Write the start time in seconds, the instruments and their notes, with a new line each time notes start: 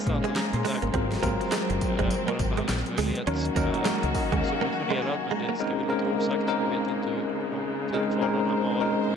Already playing: tine electric piano G#3 C#4 D#4 C5 D#5 F5, string section G#3 A#3 C#4
0.06 fingered electric bass A#2, muted clean electric guitar stroke, kick, closed hi-hat
0.24 clean electric guitar G#3, tine electric piano G#5, closed hi-hat
0.35 tine electric piano A#5, muted clean electric guitar stroke, snare, clap, closed hi-hat
0.53 fingered electric bass A#2, tine electric piano C6, closed hi-hat
0.65 clean electric guitar G#3, open hi-hat
0.82 fingered electric bass G1, clean electric guitar A#3, closed hi-hat
0.94 fingered electric bass G#1, tine electric piano F#3 C4 F4 A#4, string section F#3 C4, clean electric guitar C4, kick, closed hi-hat
1.12 snare, closed hi-hat
1.23 fingered electric bass G#1, tine electric piano F#3 C4 F4 A#4, clean electric guitar A#3, kick, closed hi-hat, tambourine
1.41 muted clean electric guitar stroke, closed hi-hat
1.52 clean electric guitar G#3, snare, clap, closed hi-hat, tambourine
1.70 fingered electric bass F#1, muted clean electric guitar stroke, closed hi-hat
1.81 kick, closed hi-hat, tambourine
1.99 fingered electric bass F#1, clean electric guitar G#3, kick, closed hi-hat
2.10 closed hi-hat, tambourine
2.28 clean electric guitar A#3, closed hi-hat
2.39 fingered electric bass G#1, muted clean electric guitar stroke, kick, closed hi-hat, tambourine
2.57 clean electric guitar G#3, closed hi-hat
2.69 fingered electric bass A#1, snare, clap, closed hi-hat, tambourine
2.86 closed hi-hat
2.98 fingered electric bass D2, clean electric guitar G#3, open hi-hat, tambourine
3.15 closed hi-hat
3.27 fingered electric bass D#2, string section D#3 A#3 C#4 F#4, tine electric piano F#3 C#4 D#4 A#4, clean electric guitar C#4, closed hi-hat
3.45 closed hi-hat
3.56 fingered electric bass D#2, tine electric piano F#3 C#4 D#4 A#4, clean electric guitar A#3, kick, closed hi-hat, tambourine
3.74 muted clean electric guitar stroke, closed hi-hat
3.85 clean electric guitar G#3, snare, clap, closed hi-hat, tambourine
4.03 fingered electric bass C#2, muted clean electric guitar stroke, closed hi-hat
4.15 tine electric piano D#5, kick, open hi-hat, tambourine
4.32 fingered electric bass D#2, clean electric guitar G#3, kick, closed hi-hat
4.44 tine electric piano F5
4.61 clean electric guitar A#3
4.73 tine electric piano F#5, muted clean electric guitar stroke
4.90 clean electric guitar G#3
5.02 tine electric piano G#5, muted clean electric guitar stroke
5.31 clean electric guitar G#3, tine electric piano A#5
5.49 clean electric guitar A#3
5.59 string section C#3 G#3 A#3, tine electric piano G#3 C4 C#4 D#4 A#4
5.89 tine electric piano G#3 C4 C#4 D#4 A#4
6.47 tine electric piano G#3 C4 C#4 D#4 A#4
7.92 tine electric piano G#3 C4 C#4 D#4 A#4, string section C5
8.22 tine electric piano G#3 C4 C#4 D#4 A#4
8.80 tine electric piano G#3 C4 C#4 D#4 A#4